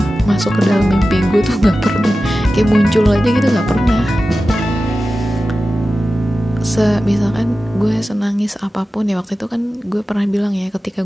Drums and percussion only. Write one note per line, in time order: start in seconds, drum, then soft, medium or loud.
0.00 closed hi-hat medium
0.20 kick medium
0.20 closed hi-hat medium
0.41 closed hi-hat medium
0.61 snare medium
0.61 closed hi-hat medium
0.81 closed hi-hat soft
1.02 kick loud
1.02 closed hi-hat medium
1.23 closed hi-hat medium
1.44 closed hi-hat medium
1.63 kick medium
1.63 closed hi-hat medium
1.84 snare soft
1.84 closed hi-hat medium
2.04 snare medium
2.04 closed hi-hat medium
2.26 closed hi-hat medium
2.45 kick medium
2.45 closed hi-hat medium
2.67 closed hi-hat soft
2.87 closed hi-hat medium
3.06 kick medium
3.06 closed hi-hat medium
3.27 closed hi-hat soft
3.47 snare medium
3.47 closed hi-hat medium
3.68 closed hi-hat medium
3.87 kick medium
3.87 closed hi-hat medium
4.09 closed hi-hat medium
4.18 kick soft
4.30 snare medium
4.39 floor tom medium
4.49 kick medium
4.49 snare medium
4.49 crash medium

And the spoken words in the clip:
Masuk ke dalam mimpi gue tuh nggak pernah. Kayak muncul aja gitu nggak pernah. Se misalkan gue senangis apa pun ya waktu itu kan gue pernah bilang ya ketika